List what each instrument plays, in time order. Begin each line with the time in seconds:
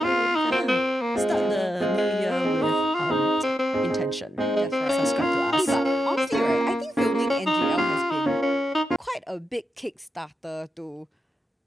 0.02 upright piano C4 F4 G#4, tenor saxophone F4
0.36 tenor saxophone D#4
0.50 upright piano C4 F4 A#4, tenor saxophone C4
0.68 tenor saxophone C4
1.01 tenor saxophone A#3
1.15 tenor saxophone G#3, upright piano C4 F4 G#4
1.31 upright piano C4 F4 G#4
1.80 tenor saxophone G#3, upright piano C4 F4 G#4
1.97 tenor saxophone G#3
2.31 tenor saxophone C4
2.44 upright piano C4 D#4 G#4
2.60 upright piano C4 D#4 G#4, tenor saxophone D#4
2.94 tenor saxophone F4
3.09 upright piano C4 D#4 G#4, tenor saxophone D#4
3.43 tenor saxophone C4
3.59 tenor saxophone C4
3.73 upright piano C4 D#4 G#4
3.89 upright piano C4 D#4 G#4
4.38 tenor saxophone G#3, upright piano C4 D#4 G#4
4.56 tenor saxophone G#3
4.72 tenor saxophone C4
4.89 tenor saxophone C#4
5.03 upright piano C#4 F4 A#4
5.19 upright piano C#4 F4 A#4, tenor saxophone F4
5.53 tenor saxophone D#4
5.67 upright piano C#4 F4 A#4, tenor saxophone C#4
5.84 tenor saxophone C#4
6.17 tenor saxophone C4
6.32 tenor saxophone A#3, upright piano C#4 F4 A#4
6.48 upright piano C#4 F4 A#4
6.97 tenor saxophone A#3, upright piano C#4 F4 G#4
7.14 tenor saxophone A#3
7.30 tenor saxophone C#4
7.46 tenor saxophone D#4
7.61 upright piano C#4 F4 G#4
7.77 upright piano C#4 F4 G4, tenor saxophone F4
8.11 tenor saxophone D#4
8.26 upright piano C#4 F4 A#4, tenor saxophone C#4
8.42 tenor saxophone C#4
8.75 tenor saxophone D#4
8.90 upright piano C#4 F4 A#4, tenor saxophone F4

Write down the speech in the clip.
What are you waiting for? Ah, Start Yeah. the new year with um intention. That's right. Subscribe to us. But honestly, right, I think filming NGL has been quite a big kickstarter to